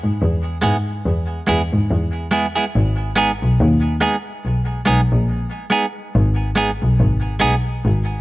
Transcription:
0.04 G#2
0.22 E2
0.62 G#2 G#3 B3 E4 G#4
1.06 E2
1.47 E2 G#3 B3 E4 G#4
1.73 G#2
1.91 E2
2.31 G#3 B3 E4 G#4
2.56 G#3 B3 E4 G#4
2.75 G#1
3.16 G#3 B3 D#4 G#4
3.42 B1
3.60 D#2
4.01 G#3 B3 D#4 G#4
4.45 B1
4.86 B1 G#3 B3 D#4 G#4
5.12 A#1
5.70 G#3 B3 D#4 G#4
6.15 G#1
6.56 G#3 B3 D#4 G#4
6.82 B1
7.00 G#1
7.40 B1 G#3 B3 D#4 G#4
7.85 G#1

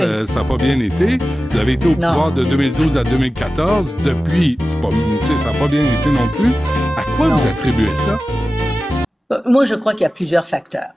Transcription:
0.28 D2 D3 F3 C4 D4 A4
0.59 D3 F3 C4 D4 A4
0.88 E2 D3 F3 C4 D4 A4
1.19 D2 D3 F3 C4 D4 A4
1.37 C4 D4 A4
1.50 C2 C3 G3 A#3 D#4 G4
1.81 C3 G3 A#3 D#4 G4
2.11 F2 F3 C4 D#4 A4
2.44 F3 C4 D#4 A4
2.61 C4 D#4 A4
2.73 A#1 D3 F3 A#3 D4 A4
3.05 D3 F3 A#3 D4 A4
3.35 F1 D3 F3 A#3 D4 A4
3.67 D3 F3 A#3 D4 A4
3.86 A#3 D4 A4
3.98 E2 E3 B3 D4 G4
4.29 E3 B3 D4 G4
4.58 D#2 D#3 A#3 C#4 G4 A#4
4.91 D#3 A#3 C#4 G4 A#4
5.09 C#4 G4 A#4
5.20 D2 D3 F3 C4 D4 A4 C5
5.41 E5
5.52 D3 F3 C4 D4 A4
5.72 D5
5.82 A1 D3 F3 C4 D4 A4
6.04 C5
6.14 D3 F3 C4 D4 A4
6.33 C4 D4 A4 A#4
6.44 D2 D3 F3 C4 D4 A4
6.49 A4
6.65 C5
6.75 D3 F3 C4 D4 A4
7.04 A1 D3 F3 C4 D4 A4
7.37 D3 F3 C4 D4 G4 A4
7.56 C4 D4 A4
7.66 D2 D3 F3 C4 D4 A4
7.70 A4
7.88 C5
7.98 D3 F3 C4 D4 A4
8.19 A#4
8.28 A1 D3 F3 C4 D4 A4
8.49 A4
8.59 D3 F3 C4 D4 A4
8.77 C4 D4 G4 A4
8.90 D2 D3 F3 C4 D4 F4 A4

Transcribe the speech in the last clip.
euh, ça n'a pas bien été. Vous avez été au Non. pouvoir de 2012 à 2014. Depuis, pas, tu sais, ça n'a pas bien été non plus. À quoi Non. vous attribuez ça? Moi, je crois qu'il y a plusieurs facteurs.